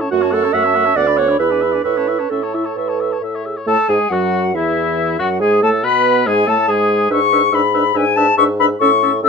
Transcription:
0.00 C#4 C#5 A5
0.11 F#2 A3 F#4 F#5 C#6
0.22 C#4 C#5 A5
0.31 A3 A4 F#5 C#6
0.43 C#4 C#5 A5
0.53 F#2 A3 E5 F#5 C#6
0.64 C#4 C#5 A5
0.75 A3 F#5 C#6
0.85 C#4 C#5 A5
0.96 D2 B3 D5 F#5 D6
1.07 D4 D5 B5
1.17 B3 C#5 F#5 D6
1.29 D4 D5 B5
1.39 E2 E4 B4 E5 B5
1.50 D4 D5 G#5
1.61 E4 E5 B5
1.72 D4 D5 G#5
1.84 A2 E4 B4 E5 C#6
1.97 C#4 C#5 A5
2.07 E4 E5 C#6
2.19 C#4 C#5 A5
2.30 A2 C#4 A4 E5 C#6
2.43 C#5 A5
2.53 E4 E5 C#6
2.64 C#5 A5
2.76 A2 B4 E5 C#6
2.88 C#5 A5
3.00 E5 C#6
3.11 C#5 A5
3.20 A2 A4 E5
3.35 C#5
3.45 G#4 E5
3.56 C#5
3.66 A2 A3 A4 A5
3.89 G#2 G#3 G#4 G#5
4.09 F#2 F#3 F#4 F#5
4.55 E2 E3 E4 E5
5.19 F#2 F#3 F#4 F#5
5.40 G#2 G#3 G#4 G#5
5.62 A2 A3 A4 A5
5.83 B2 B3 B4 B5
6.26 G#2 G#3 G#4 G#5
6.47 A2 A3 A4 A5
6.68 G#2 G#3 G#4 G#5
7.10 G#2 D4 B4 E5 C#6
7.32 D4 B4 E5
7.52 G#2 D4 B4 E5 B5
7.74 D4 B4 E5
7.94 G#2 D4 B4 E5 G#5
8.16 D4 B4 E5 A5
8.37 G#2 D4 B4 E5 C#6
8.59 D4 B4 E5 B5
8.80 A2 C#4 A4 E5 C#6
9.03 C#4 A4 E5
9.22 A2 C#4 A4 E5 E6

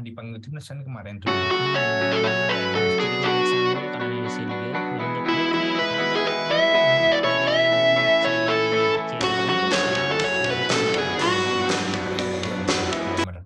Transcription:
1.27 F#2 C#3 F#3 A3 C#4 F#4
1.51 F#3 A3 C#4 F#4
1.75 F#3 A3 C#4 F#4 C#5
2.01 F#2 C#3 F#3 A3 C#4 F#4
2.12 A4
2.24 F#3 A3 C#4 F#4 C#5
2.49 F#3 A3 C#4 F#4 B4
2.75 F#2 C#3 F#3 A3 C#4 F#4 A4
2.98 B2 F#3 B3 D4 F#4 G#4
3.24 B2 F#3 B3 D4 F#4
3.50 B3 D4 F#4
3.75 F#3 B3 D4 F#4
4.00 B2 F#3 B3 D4 F#4
4.24 F#3 B3 D4 F#4
4.49 B3 D4 F#4
4.73 B2 F#3 B3 D4 F#4
4.99 E2 B2 E3 G#3 B3 E4
5.24 E2 B2 E3 G#3 B3 E4
5.28 E4
5.49 E3 G#3 B3 E4
5.54 E4
5.73 E3 G#3 B3 E4
5.79 B4
5.98 E2 B2 E3 G#3 B3 E4
6.15 G#4
6.24 E3 G#3 B3 E4 B4
6.49 E3 G#3 B3 E4 E5
6.73 E2 B2 E3 G#3 B3 E4
6.98 E3 G#3 B3 E4
7.12 D5
7.23 A2 E3 A3 C#4 E4 C#5
7.47 A3 C#4 E4 E5
7.71 E3 A3 C#4 E4
7.96 A2 E3 A3 C#4 E4
8.21 E3 A3 C#4 E4 C#5
8.46 A3 C#4 E4 A4
8.72 A2 E3 A3 C#4 E4
8.96 A3 C#4 E4
9.20 F#1 F#2 C#3 F#3 A3 C#4 F#4, kick, open hi-hat
9.45 F#1 F#3 A3 C#4 F#4
9.49 F#4
9.70 F#1 F#3 A3 C#4 F#4 C#5, snare, open hi-hat
9.95 F#1 F#2 C#3 F#3 A3 C#4 F#4, kick
10.11 A4
10.19 F#1 F#3 A3 C#4 F#4, kick, open hi-hat
10.24 C#5
10.44 F#1 F#3 A3 C#4 F#4, kick
10.50 B4
10.69 A#1 F#2 C#3 F#3 A3 C#4 F#4, snare, open hi-hat
10.73 A4
10.94 B1 B2 F#3 B3 D4 F#4, kick
10.98 G#4
11.18 B1 B2 F#3 B3 D4 F#4, open hi-hat
11.44 B1 B3 D4 F#4
11.68 B1 F#3 B3 D4 F#4, snare, open hi-hat
11.93 B1 B2 F#3 B3 D4 F#4, kick
12.17 B2 F#3 B3 D4 F#4, kick, open hi-hat
12.43 B1 B3 D4 F#4, kick
12.68 B1 B2 F#3 B3 D4 F#4, snare, open hi-hat
12.91 E1 E2 B2 E3 G#3 B3 E4, kick
13.17 E1 E2 B2 E3 G#3 B3 E4, open hi-hat

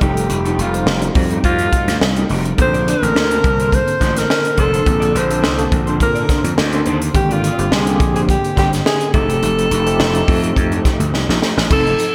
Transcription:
0.01 F1 G3 A3 D#4 F4 G4 A4, kick, closed hi-hat
0.17 A3 D#4 G4, closed hi-hat
0.29 F1, muted clean electric guitar stroke, closed hi-hat
0.45 A3 D#4 A4, closed hi-hat
0.58 F1 A3 D#4 F4 G4, closed hi-hat
0.73 G3 D#4 F4 C5, muted clean electric guitar stroke, closed hi-hat
0.86 F1 A3 D#4 G4, snare
1.01 G3 D#4 F4 F#4, muted clean electric guitar stroke, closed hi-hat
1.09 G4
1.15 F2, muted clean electric guitar stroke, kick, open hi-hat
1.31 A3 D#4 G4, closed hi-hat
1.44 F2 F4, muted clean electric guitar stroke, kick, closed hi-hat
1.59 A3 D#4 A4, closed hi-hat
1.73 A3 D#4 G4, kick, closed hi-hat
1.88 D2, muted clean electric guitar stroke, snare, closed hi-hat
2.01 C2, muted clean electric guitar stroke, snare
2.16 A3 D#4 G4, closed hi-hat
2.29 F1 A3 D#4 G4, open hi-hat
2.45 muted clean electric guitar stroke, closed hi-hat
2.57 A#1 D3 A#3 C4 A4 C5, muted clean electric guitar stroke, kick, closed hi-hat
2.73 D4 A4 D5, closed hi-hat
2.87 D4 A4 A#4 D5, closed hi-hat
3.02 A1 D3 A#3 C4 A4, muted clean electric guitar stroke, closed hi-hat
3.15 D2 D4 A4 C5, snare
3.30 D3 A#3 C4 A5, muted clean electric guitar stroke, closed hi-hat
3.43 C2, muted clean electric guitar stroke, kick, closed hi-hat
3.59 D4 A4 C5, closed hi-hat
3.72 C5, muted clean electric guitar stroke, kick, closed hi-hat
3.88 muted clean electric guitar stroke, closed hi-hat
4.00 A1 D4 A4 C5, kick, snare, closed hi-hat
4.16 A#4, muted clean electric guitar stroke, snare, closed hi-hat
4.29 muted clean electric guitar stroke, snare
4.44 muted clean electric guitar stroke, closed hi-hat
4.57 F1 D4 A4 C5, kick, closed hi-hat
4.72 D4 A4 C5, closed hi-hat
4.86 A#1 D3 A#3 C4 A4, muted clean electric guitar stroke, kick, closed hi-hat
5.00 D4 A4 D5, closed hi-hat
5.14 A#1 D4 A4 C5, closed hi-hat
5.29 D3 A#3 C4 A4, muted clean electric guitar stroke, closed hi-hat
5.42 C2 D4 A4 C5, snare
5.58 D3 A#3 C4 A5, muted clean electric guitar stroke, closed hi-hat
5.71 A#1, muted clean electric guitar stroke, kick, closed hi-hat
5.86 D4 A4 C5, closed hi-hat
6.00 A#2 A#4, muted clean electric guitar stroke, kick, closed hi-hat
6.15 D4 A4 D5, closed hi-hat
6.28 D4 A4 C5, kick, snare, closed hi-hat
6.44 F2, muted clean electric guitar stroke, closed hi-hat
6.57 D2, muted clean electric guitar stroke, snare
6.72 D4 A4 C5, closed hi-hat
6.85 D#2 D4 A4 C5, closed hi-hat
7.01 muted clean electric guitar stroke, closed hi-hat
7.14 G#1 D3 A#3 C4 G4, muted clean electric guitar stroke, kick, closed hi-hat
7.29 D4 F4 G4 D5, closed hi-hat
7.42 D4 G4 D5, closed hi-hat
7.57 G1 D3 A#3 C4 G4, muted clean electric guitar stroke, closed hi-hat
7.71 C2 D4 G4 G#4 C5, snare
7.86 D3 A#3 C4 G4, muted clean electric guitar stroke, closed hi-hat
7.99 A#1, muted clean electric guitar stroke, kick, closed hi-hat
8.14 D4 G4 G#4 C5, closed hi-hat
8.27 G4, muted clean electric guitar stroke, kick, closed hi-hat
8.43 muted clean electric guitar stroke, closed hi-hat
8.55 G1 D4 G4 C5, kick, snare, closed hi-hat
8.72 muted clean electric guitar stroke, snare, closed hi-hat
8.85 G#4, muted clean electric guitar stroke, snare
9.00 muted clean electric guitar stroke, closed hi-hat
9.13 F1 F3 A3 D#4 G4 A4, kick, closed hi-hat
9.28 A3 D#4 G4, closed hi-hat
9.42 F1, muted clean electric guitar stroke, closed hi-hat
9.57 A3 D#4 A4, closed hi-hat
9.70 F1 A3 D#4 G4, closed hi-hat
9.86 F3 A3 D#4 G4, muted clean electric guitar stroke, closed hi-hat
9.99 F1 A3 D#4 G4, snare
10.14 F3 A3 D#4 F4, muted clean electric guitar stroke, closed hi-hat
10.28 F2, muted clean electric guitar stroke, kick, open hi-hat
10.43 A3 D#4 G4, closed hi-hat
10.56 F2, muted clean electric guitar stroke, kick, closed hi-hat
10.71 A3 D#4 A4, closed hi-hat
10.84 A3 D#4 G4, kick, snare, closed hi-hat
11.00 D2, muted clean electric guitar stroke, closed hi-hat
11.13 C2, muted clean electric guitar stroke, snare
11.28 A#1 A3 D#4 G4, snare
11.41 A3 D#4 G4, snare
11.57 A1, muted clean electric guitar stroke, snare
11.70 F1 F3 C4 D#4 A4, kick, crash, tambourine
11.85 muted clean electric guitar stroke, closed hi-hat
11.98 muted clean electric guitar stroke, closed hi-hat, tambourine

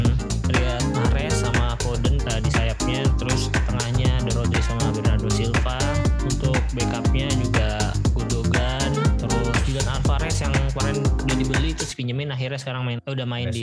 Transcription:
0.05 kick, closed hi-hat, shaker
0.19 G#3 A#3 C4 D4 G4, closed hi-hat, shaker
0.29 A#1, open hi-hat, shaker
0.44 F2, closed hi-hat, shaker
0.55 F4, kick, clap, closed hi-hat, shaker
0.69 closed hi-hat, shaker
0.79 D2 G#3 A#3 C4 D4 G#4, open hi-hat, shaker
0.94 A#4, closed hi-hat, shaker
1.04 G#1 G#3 A#3 C4 D#4 G4, kick, closed hi-hat, shaker
1.19 closed hi-hat
1.29 G#1 G#3 A#3 C4 D#4 G4 A#4, open hi-hat, shaker
1.44 A#4, closed hi-hat, shaker
1.55 kick, clap, closed hi-hat, shaker
1.69 closed hi-hat, shaker
1.80 G1, cross-stick, open hi-hat, shaker
1.94 G1, closed hi-hat, shaker
2.05 G1, kick, closed hi-hat, shaker
2.19 G3 A#3 D4 F4 G4, closed hi-hat, shaker
2.30 G1, open hi-hat, shaker
2.44 D2, closed hi-hat, shaker
2.55 kick, clap, closed hi-hat, shaker
2.69 closed hi-hat, shaker
2.80 G#1 G#3 C4 D#4 F4 G#4, open hi-hat, shaker
2.94 closed hi-hat, shaker
3.05 G#1 G#3 C4 D#4 F4 G4, kick, closed hi-hat, shaker
3.19 closed hi-hat
3.29 G#1 G#3 C4 D#4 F4 G4, clap, open hi-hat, shaker
3.44 closed hi-hat, shaker
3.55 kick, clap, closed hi-hat, shaker
3.69 G#2, closed hi-hat, shaker
3.80 G#1, cross-stick, open hi-hat, shaker
3.94 G#1, closed hi-hat, shaker
4.05 A#1, kick, closed hi-hat, shaker
4.19 G#3 A#3 C4 D4 G4, closed hi-hat, shaker
4.30 A#1, open hi-hat, shaker
4.44 F2, closed hi-hat, shaker
4.55 F4, kick, clap, closed hi-hat, shaker
4.69 closed hi-hat, shaker
4.80 D2 G#3 A#3 C4 D4 G#4, open hi-hat, shaker
4.94 closed hi-hat, shaker
5.04 G#1 G#3 A#3 C4 D#4 G4, kick, closed hi-hat, shaker
5.19 closed hi-hat
5.30 G#1 G#3 A#3 C4 D#4 G4, open hi-hat, shaker
5.44 closed hi-hat, shaker
5.55 kick, clap, closed hi-hat, shaker
5.69 closed hi-hat, shaker
5.80 G1 D4, cross-stick, open hi-hat, shaker
5.94 G1, closed hi-hat, shaker
6.05 G1, kick, closed hi-hat, shaker
6.19 G3 A#3 D4 F4 G4, closed hi-hat, shaker
6.30 G1, open hi-hat, shaker
6.44 D2, closed hi-hat, shaker
6.55 kick, clap, closed hi-hat, shaker
6.69 closed hi-hat, shaker
6.79 G#1 G#3 C4 D#4 F4 G#4, open hi-hat, shaker
6.94 closed hi-hat, shaker
7.04 G#1 G#3 C4 D#4 F4 G4, kick, closed hi-hat, shaker
7.19 closed hi-hat
7.30 G#1 G#3 C4 D#4 F4 G4, open hi-hat, shaker
7.44 closed hi-hat, shaker
7.55 kick, clap, closed hi-hat, shaker
7.69 closed hi-hat, shaker
7.80 G#1, cross-stick, open hi-hat, shaker
7.94 G#1, closed hi-hat, shaker
8.05 A#1, kick, closed hi-hat, shaker
8.19 G#3 A#3 C4 D4 G4, closed hi-hat, shaker
8.30 A#1, open hi-hat, shaker
8.44 F2, closed hi-hat, shaker
8.55 F4, kick, clap, closed hi-hat, shaker
8.69 closed hi-hat, shaker
8.80 D2 G#3 A#3 C4 D4 G#4, open hi-hat, shaker
8.94 A#4, closed hi-hat, shaker
9.05 G#1 G#3 A#3 C4 D#4 G4, kick, closed hi-hat, shaker
9.19 closed hi-hat
9.30 G#1 G#3 A#3 C4 D#4 G4 A#4, open hi-hat, shaker
9.44 A#4, closed hi-hat, shaker
9.55 kick, clap, closed hi-hat, shaker
9.69 closed hi-hat, shaker
9.80 G1, cross-stick, open hi-hat, shaker
9.94 G1, closed hi-hat, shaker
10.05 G1, kick, closed hi-hat, shaker
10.19 G3 A#3 D4 F4 G4, closed hi-hat, shaker
10.30 G1, open hi-hat, shaker
10.44 D2, closed hi-hat, shaker
10.55 kick, clap, closed hi-hat, shaker
10.69 closed hi-hat, shaker
10.80 G#1 G#3 C4 D#4 F4 G#4, open hi-hat, shaker
10.94 closed hi-hat, shaker
11.05 G#1 G#3 C4 D#4 F4 G4, kick, closed hi-hat, shaker
11.19 G#1, cross-stick, closed hi-hat, shaker
11.30 G#3 C4 D#4 F4 G4, clap, open hi-hat, shaker
11.44 closed hi-hat, shaker
11.55 kick, clap, closed hi-hat, shaker
11.69 closed hi-hat, shaker
11.80 G#1, cross-stick, open hi-hat, shaker

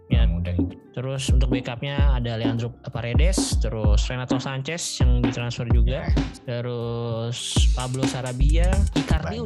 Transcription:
0.12 kick
0.59 snare
1.29 kick
1.52 snare
1.98 kick
2.45 snare
3.15 kick
3.38 snare
3.52 kick
3.84 kick
4.31 snare
5.01 kick
5.24 snare
5.70 kick
6.08 kick
6.17 snare
7.56 kick, closed hi-hat, crash
7.80 open hi-hat
7.94 closed hi-hat
8.03 snare
8.26 open hi-hat
8.41 G#1
8.49 closed hi-hat
8.64 closed hi-hat
8.73 D#2, kick, cross-stick, open hi-hat
8.87 closed hi-hat
8.96 snare
9.10 G#1, kick, closed hi-hat

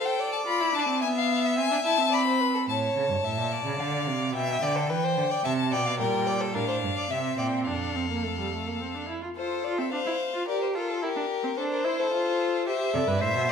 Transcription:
Already playing: A4 C5
0.05 G5
0.19 D5
0.32 A5
0.47 F4 B5
0.60 E4
0.75 D4 A5
0.88 C4
1.02 B3 E5 G#5
1.16 F5
1.45 E5
1.57 C4 G#5
1.71 D4
1.85 E4 A5
1.98 C4
2.12 D5 B5
2.26 C5
2.41 B4
2.55 A4
2.68 A2 C#5 A5
2.96 C#3
3.10 G2
3.24 A2 E5
3.38 A#2
3.52 D5
3.65 C#3
3.79 D3 F5
4.07 C3
4.34 B2 E5 G5
4.62 D3 D5
4.76 A4
4.89 E3 B4 G5
5.04 C5
5.17 D3
5.31 D5
5.44 C3 E5 A5
5.71 B2 D5 G5
5.86 F5
5.99 A#2 G3 A#4 G5
6.26 D5
6.41 A4
6.54 A2 D4 A#4 F5
6.68 C5
6.83 G2
6.96 D5
7.10 C3 C4 E5
7.38 A#2 D5 G5
7.67 F2 D4 A4 F5
7.95 C4
8.10 A#3
8.25 A3
8.39 G3
8.54 A3
8.67 A#3
8.80 C4
8.95 D4
9.09 E4
9.23 F4
9.36 F4 A4 C5
9.64 F4 D5
9.78 C4 E5
9.92 D4 C5 F5
10.06 E4
10.33 F4
10.48 G4 A#4 D5
10.62 C5
10.75 F4 A4 A#4
10.90 A4
11.02 E4 G4 A#4
11.16 D4
11.43 C4
11.57 D4 A4 C5
11.71 A#4
11.84 E4 C5
11.99 A4
12.11 F4
12.66 G4 C5 E5
12.94 C3 A4 D5
13.08 G2 B4
13.21 A2 C5 E5
13.35 B2

